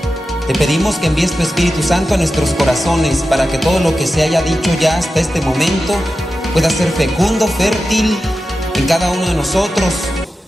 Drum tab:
HH |xxxxxxxxx-xxxxxx|xxxxxxxxxxxxxxxx|xxxxxxxxx-xxxxxx|xxxxxxxxxxxxxxxx|
SD |----o-------o---|--o-o-------o---|----o-------o---|--o-o-------o---|
BD |o---o---o---o---|o---o---o---o---|o---o---o---o---|o---o---o---o---|

HH |xxxxxxxxx-xxxxxx|
SD |----o-------o---|
BD |o---o---o---o---|